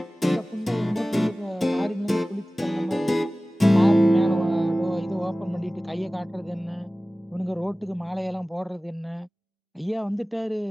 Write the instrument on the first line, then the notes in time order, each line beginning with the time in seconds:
steel-string acoustic guitar
0.22 D3 F3 C4 D4 A4
0.66 B2 F3 A3 D4 A4
0.96 A3 D4 A4
1.13 B2 F3 A3 D4 A4
1.61 F3 C4 D#4 A4
2.08 F3 C4 D#4 A4
2.58 E3 B3 D4 G#4
2.91 B3 D4 G#4
3.08 E3 B3 D4 G#4
3.60 A2 E3 G3 C4 E4 A4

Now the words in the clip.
இந்த புண்டை என்னமோ பெரிய பாரின்ல இருந்து புளித்து தள்ளின மாதிரி. காருக்கு மேல இதை ஓபன் பண்ணிட்டு கையை காட்டுறது என்ன? இவனுங்க ரோட்டுக்கு மாலையெல்லாம் போடுறது என்ன? ஐயா வந்துட்டாரு.